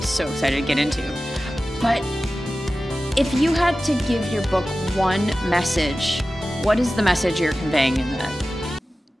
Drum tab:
HH |x-o---o-x-o-x-o-|x-o-x-o-x-o-----|x-o-x-o-x-o-x-o-|x-o-x-o-x-o-x-o-|
SD |----o-------o---|----o-------oooo|----o-------o---|----o-------o---|
BD |o---o---o---o-o-|----o---o---o---|o---o---o---o---|o---o---o---o---|

HH |x-o-x-o-x-o-x-o-|
SD |----o-------o---|
BD |o---o---o---o---|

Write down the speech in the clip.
so excited to get into, but if you had to give your book one message, what is the message you're conveying in that?